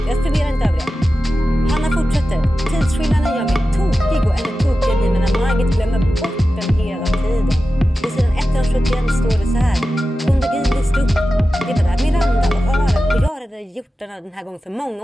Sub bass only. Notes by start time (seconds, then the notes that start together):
Already playing: D#1
1.09 D#1
1.69 D#1
2.44 D#1
3.11 F1
3.48 F1
4.67 F1
5.26 F1
6.02 G#1
6.69 D#1
7.06 D#1
8.26 D#1
8.86 D#1
9.61 A#1
10.27 F1
10.64 F1
11.84 F1
12.43 F1
13.18 G#1